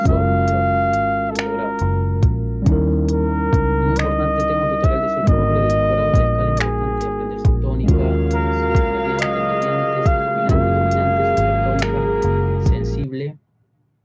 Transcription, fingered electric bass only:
X:1
M:6/8
L:1/8
Q:3/8=46
K:Ebm
V:1 name="Fingered electric bass" clef=bass
G,,,2 A,,,2 G,,, B,,, | E,,2 D,,4 | A,,,2 B,,,2 A,,, B,,, | E,,2 D,,4 |
G,,,2 A,,,2 G,,, B,,, |]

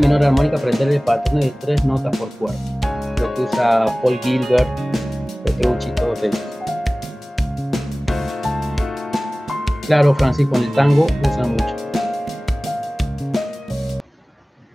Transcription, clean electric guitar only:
X:1
M:4/4
L:1/16
Q:"Swing 16ths" 1/4=86
K:Bbm
V:1 name="Clean electric guitar"
z16 | z6 z [Fd] [DB] [CA]2 [G,E]4- [G,E] | z16 | z12 [Ec] [C=A] [=A,F] [G,E]- |
[G,E] z12 z3 |]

